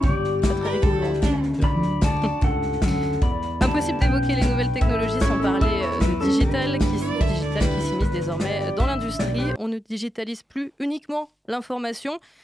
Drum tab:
HH |----p-------p---|----p-------p---|----p-------p---|----p-------p---|
SD |o-o-o-o-o-ooo-oo|o-o-o-o-o-ooo-oo|o-o-o-o-o-ooo-o-|o-o-o-o-o-ooo-oo|
BD |o---o---o---o---|o---o---o---o---|o---o---o---o---|o---o---o---o---|

HH |----p-------p---|----p-------p---|
SD |o-o-o-o-o-ooo-oo|ooooo-o-o-o-o-o-|
BD |o---o---o---o---|o-------o-------|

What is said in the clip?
Hmm. C'est pas très rigolo en tout cas. Hmm, pas trop. Impossible d'évoquer les nouvelles technologies sans parler euh, de digital, qui, du digital qui s'immisce désormais dans l'industrie. On ne digitalise plus uniquement l'information,